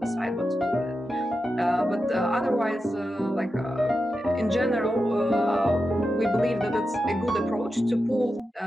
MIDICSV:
0, 0, Header, 1, 2, 480
1, 0, Start_track
1, 0, Key_signature, -5, "minor"
1, 0, Tempo, 351906
1, 978, Time_signature, 4, 2, 24, 8
1, 11452, End_track
2, 0, Start_track
2, 0, Title_t, "Upright piano"
2, 0, Program_c, 0, 0
2, 17, Note_on_c, 0, 34, 69
2, 31, Note_on_c, 0, 78, 90
2, 325, Note_off_c, 0, 78, 0
2, 331, Note_on_c, 0, 70, 73
2, 432, Note_off_c, 0, 34, 0
2, 494, Note_off_c, 0, 70, 0
2, 502, Note_on_c, 0, 54, 51
2, 520, Note_on_c, 0, 61, 48
2, 522, Note_on_c, 0, 73, 84
2, 523, Note_on_c, 0, 63, 60
2, 811, Note_off_c, 0, 73, 0
2, 827, Note_off_c, 0, 54, 0
2, 830, Note_on_c, 0, 77, 106
2, 836, Note_off_c, 0, 61, 0
2, 837, Note_off_c, 0, 63, 0
2, 984, Note_off_c, 0, 77, 0
2, 991, Note_on_c, 0, 36, 71
2, 1007, Note_on_c, 0, 75, 81
2, 1400, Note_off_c, 0, 36, 0
2, 1441, Note_off_c, 0, 75, 0
2, 1481, Note_on_c, 0, 58, 54
2, 1482, Note_on_c, 0, 60, 51
2, 1493, Note_on_c, 0, 63, 62
2, 1498, Note_on_c, 0, 80, 100
2, 1780, Note_off_c, 0, 80, 0
2, 1791, Note_on_c, 0, 77, 89
2, 1797, Note_off_c, 0, 58, 0
2, 1798, Note_off_c, 0, 60, 0
2, 1803, Note_off_c, 0, 63, 0
2, 1946, Note_off_c, 0, 77, 0
2, 1956, Note_on_c, 0, 35, 71
2, 1967, Note_on_c, 0, 78, 94
2, 2254, Note_off_c, 0, 78, 0
2, 2281, Note_on_c, 0, 77, 85
2, 2363, Note_off_c, 0, 35, 0
2, 2430, Note_on_c, 0, 57, 54
2, 2431, Note_off_c, 0, 77, 0
2, 2439, Note_on_c, 0, 59, 47
2, 2439, Note_on_c, 0, 61, 49
2, 2444, Note_on_c, 0, 63, 60
2, 2457, Note_on_c, 0, 75, 81
2, 2739, Note_off_c, 0, 75, 0
2, 2752, Note_off_c, 0, 57, 0
2, 2756, Note_off_c, 0, 59, 0
2, 2756, Note_off_c, 0, 61, 0
2, 2758, Note_on_c, 0, 73, 80
2, 2759, Note_off_c, 0, 63, 0
2, 2908, Note_on_c, 0, 34, 71
2, 2910, Note_off_c, 0, 73, 0
2, 2955, Note_on_c, 0, 72, 81
2, 3229, Note_off_c, 0, 72, 0
2, 3279, Note_on_c, 0, 65, 85
2, 3319, Note_off_c, 0, 34, 0
2, 3360, Note_off_c, 0, 65, 0
2, 3389, Note_on_c, 0, 56, 56
2, 3401, Note_on_c, 0, 61, 61
2, 3405, Note_on_c, 0, 58, 51
2, 3711, Note_off_c, 0, 56, 0
2, 3717, Note_off_c, 0, 61, 0
2, 3719, Note_off_c, 0, 58, 0
2, 3879, Note_on_c, 0, 43, 73
2, 4285, Note_off_c, 0, 43, 0
2, 4343, Note_on_c, 0, 53, 56
2, 4350, Note_on_c, 0, 59, 49
2, 4351, Note_on_c, 0, 63, 64
2, 4353, Note_on_c, 0, 55, 52
2, 4668, Note_off_c, 0, 53, 0
2, 4672, Note_off_c, 0, 59, 0
2, 4672, Note_off_c, 0, 63, 0
2, 4673, Note_off_c, 0, 55, 0
2, 4824, Note_on_c, 0, 36, 70
2, 5152, Note_on_c, 0, 75, 103
2, 5237, Note_off_c, 0, 36, 0
2, 5306, Note_off_c, 0, 75, 0
2, 5306, Note_on_c, 0, 60, 52
2, 5308, Note_on_c, 0, 58, 57
2, 5309, Note_on_c, 0, 77, 107
2, 5313, Note_on_c, 0, 63, 63
2, 5604, Note_off_c, 0, 77, 0
2, 5629, Note_off_c, 0, 60, 0
2, 5630, Note_off_c, 0, 58, 0
2, 5633, Note_off_c, 0, 63, 0
2, 5634, Note_on_c, 0, 74, 97
2, 5783, Note_on_c, 0, 41, 78
2, 5787, Note_off_c, 0, 74, 0
2, 5810, Note_on_c, 0, 75, 94
2, 6095, Note_off_c, 0, 75, 0
2, 6123, Note_on_c, 0, 73, 95
2, 6196, Note_off_c, 0, 41, 0
2, 6251, Note_on_c, 0, 53, 57
2, 6257, Note_on_c, 0, 57, 52
2, 6258, Note_on_c, 0, 63, 65
2, 6260, Note_on_c, 0, 61, 50
2, 6271, Note_off_c, 0, 73, 0
2, 6300, Note_on_c, 0, 71, 78
2, 6580, Note_off_c, 0, 71, 0
2, 6581, Note_off_c, 0, 53, 0
2, 6584, Note_off_c, 0, 57, 0
2, 6584, Note_off_c, 0, 63, 0
2, 6586, Note_off_c, 0, 61, 0
2, 6587, Note_on_c, 0, 69, 95
2, 6743, Note_off_c, 0, 69, 0
2, 6754, Note_on_c, 0, 34, 77
2, 6763, Note_on_c, 0, 68, 82
2, 7051, Note_off_c, 0, 68, 0
2, 7076, Note_on_c, 0, 73, 87
2, 7161, Note_off_c, 0, 34, 0
2, 7220, Note_on_c, 0, 56, 62
2, 7221, Note_on_c, 0, 58, 52
2, 7227, Note_off_c, 0, 73, 0
2, 7230, Note_on_c, 0, 60, 55
2, 7230, Note_on_c, 0, 61, 54
2, 7232, Note_on_c, 0, 63, 65
2, 7258, Note_on_c, 0, 77, 110
2, 7538, Note_off_c, 0, 77, 0
2, 7544, Note_off_c, 0, 56, 0
2, 7545, Note_off_c, 0, 58, 0
2, 7550, Note_off_c, 0, 60, 0
2, 7550, Note_off_c, 0, 61, 0
2, 7551, Note_off_c, 0, 63, 0
2, 7557, Note_on_c, 0, 74, 99
2, 7696, Note_on_c, 0, 41, 80
2, 7701, Note_on_c, 0, 29, 75
2, 7707, Note_off_c, 0, 74, 0
2, 7735, Note_on_c, 0, 75, 105
2, 8016, Note_off_c, 0, 75, 0
2, 8051, Note_on_c, 0, 68, 82
2, 8110, Note_off_c, 0, 41, 0
2, 8113, Note_off_c, 0, 29, 0
2, 8155, Note_on_c, 0, 58, 53
2, 8157, Note_on_c, 0, 63, 65
2, 8160, Note_on_c, 0, 60, 54
2, 8161, Note_on_c, 0, 56, 58
2, 8161, Note_on_c, 0, 61, 55
2, 8194, Note_off_c, 0, 68, 0
2, 8219, Note_on_c, 0, 72, 91
2, 8491, Note_off_c, 0, 58, 0
2, 8492, Note_off_c, 0, 63, 0
2, 8494, Note_off_c, 0, 56, 0
2, 8494, Note_off_c, 0, 60, 0
2, 8494, Note_off_c, 0, 61, 0
2, 8498, Note_off_c, 0, 72, 0
2, 8519, Note_on_c, 0, 77, 111
2, 8644, Note_on_c, 0, 36, 76
2, 8667, Note_off_c, 0, 77, 0
2, 8710, Note_on_c, 0, 75, 102
2, 8983, Note_off_c, 0, 75, 0
2, 9012, Note_on_c, 0, 78, 107
2, 9063, Note_off_c, 0, 36, 0
2, 9117, Note_on_c, 0, 58, 59
2, 9126, Note_on_c, 0, 60, 54
2, 9137, Note_on_c, 0, 63, 69
2, 9153, Note_off_c, 0, 78, 0
2, 9177, Note_on_c, 0, 82, 105
2, 9452, Note_off_c, 0, 58, 0
2, 9456, Note_off_c, 0, 60, 0
2, 9456, Note_off_c, 0, 82, 0
2, 9462, Note_off_c, 0, 63, 0
2, 9468, Note_on_c, 0, 80, 108
2, 9602, Note_on_c, 0, 41, 75
2, 9621, Note_off_c, 0, 80, 0
2, 9649, Note_on_c, 0, 81, 105
2, 9930, Note_on_c, 0, 85, 125
2, 9932, Note_off_c, 0, 81, 0
2, 10022, Note_off_c, 0, 41, 0
2, 10030, Note_off_c, 0, 85, 0
2, 10069, Note_on_c, 0, 57, 62
2, 10081, Note_on_c, 0, 61, 54
2, 10088, Note_on_c, 0, 63, 55
2, 10088, Note_on_c, 0, 65, 63
2, 10408, Note_off_c, 0, 57, 0
2, 10414, Note_off_c, 0, 61, 0
2, 10417, Note_off_c, 0, 63, 0
2, 10417, Note_off_c, 0, 65, 0
2, 10579, Note_on_c, 0, 46, 62
2, 10584, Note_on_c, 0, 34, 65
2, 10991, Note_off_c, 0, 46, 0
2, 10994, Note_off_c, 0, 34, 0
2, 11051, Note_on_c, 0, 60, 42
2, 11052, Note_on_c, 0, 61, 43
2, 11053, Note_on_c, 0, 56, 47
2, 11055, Note_on_c, 0, 58, 43
2, 11059, Note_on_c, 0, 63, 53
2, 11379, Note_off_c, 0, 60, 0
2, 11380, Note_off_c, 0, 56, 0
2, 11380, Note_off_c, 0, 61, 0
2, 11381, Note_off_c, 0, 58, 0
2, 11383, Note_off_c, 0, 63, 0
2, 11452, End_track
0, 0, End_of_file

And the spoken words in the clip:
decide what to do with it. but otherwise, like in general, we believe that it's a good approach to pool